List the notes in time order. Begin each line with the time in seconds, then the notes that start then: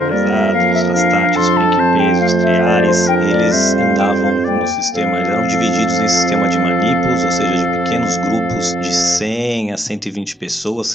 Already playing: F2 D3 D4 C5
0.10 G3 A#3 A#4 D5
0.32 E5
0.53 F3 A#3 F5
0.74 E5
0.94 D4 A#4 F5
1.35 F2 F3 A4 C6
1.57 A5
1.79 F3 C4 C5
1.98 C5 G5
2.21 A3 F5
2.43 E5
2.65 D5
2.87 C5
3.07 D4 A#4 G5
3.30 D5
3.51 G3 C4 C5 E5
3.76 F5
3.99 G5
4.23 F5
4.44 G3 A#3 D5 G5
4.94 F2 F3 C4 A4 F5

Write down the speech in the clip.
pesada, os rastates, os principes os triares, eles andavam no sistema, eles eram divididos em sistema de manípulos, ou seja, de pequenos grupos de 100 a 120 pessoas,